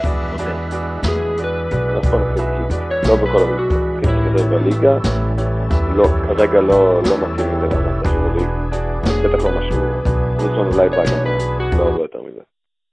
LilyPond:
<<
  \new Staff \with { instrumentName = "Electric slide guitar" } { \time 12/8 \key e \mixolydian \tempo 4. = 60 r4. gis'8 b'2~ b'16 cis''8 b'8 fis'8. | e'4 r1 r4 | r4. gis'8 b'2~ b'16 cis''8 b'8 fis'8. | }
  \new Staff \with { instrumentName = "Grand piano" } { \time 12/8 \key e \mixolydian <fis' gis' b' d''>8 <fis' gis' b' d''>8 <fis' gis' b' d''>8 <fis' gis' b' e''>8 <fis' gis' b' d''>8 <fis' gis' b' d''>8 <fis' gis' b' d''>8 <fis' gis' b' e''>8 <fis' gis' b' d''>8 <fis' gis' b' cis''>8 <fis' gis' b' d''>8 <fis' gis' b' d''>8 | <e' g' b' cis''>8 <e' g' b' cis''>8 <e' g' b' e''>8 <e' g' b' cis''>8 <e' g' b' cis''>8 <e' g' b' e''>8 <e' g' b' cis''>8 <e' g' b' cis''>8 <e' g' b' e''>8 <e' g' b' cis''>8 <e' g' b' cis'' g''>8 <e' g' b' cis'' e''>8 | <d' fis' gis' b'>8 <d' fis' gis' b'>8 <d' fis' gis' d''>8 <d' fis' gis' cis''>8 <d' fis' gis' b'>8 <d' fis' gis' b'>8 <d' fis' gis' b'>8 <d' fis' gis' b'>8 <d' fis' gis' b'>8 <d' fis' gis' b'>8 <d' fis' gis' b'>8 <d' fis' gis' b'>8 | }
  \new Staff \with { instrumentName = "Tonewheel organ" } { \time 12/8 \key e \mixolydian <gis d' e' b'>1. | <f gis d' ais'>8 <g cis' e' a'>1~ <g cis' e' a'>4. | <e b d' gis'>1. | }
  \new Staff \with { instrumentName = "Upright bass" } { \clef bass \time 12/8 \key e \mixolydian e,4. e,4 b,,8 b,,4 e,8 b,,4 e8 | a,,4. a,,4 e,8 e,4 a,,8 e,4 f,,8 | e,,4. e,,4 b,,8 b,,4 e,,8 b,,4 e,8 | }
  \new DrumStaff \with { instrumentName = "Drums" } \drummode { \time 12/8 <hh bd>8 hh8 hh8 <hh sn>8 hh8 hh8 <hh bd>8 hh8 hh8 <hh sn>8 hh8 <hh bd>8 | <hh bd>8 hh8 hh8 <hh sn>8 hh8 <hh bd sn>8 <hh bd>8 hh8 hh8 <hh sn>8 hh8 <hh bd>8 | <hh bd>8 hh8 hh8 <hh sn>8 hh8 hh8 <hh bd>8 hh8 hh8 <hh sn>8 hh8 <hh bd>8 | }
>>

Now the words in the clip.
עודד. נכון חלקית, לא בכל המסגרות. צריכים לשחק יותר בליגה, לא, כרגע לא, לא מתאימים לרמת היורוליג, בטח לא משעור. זוסמן אולי בהגנה, לא הרבה יותר מזה.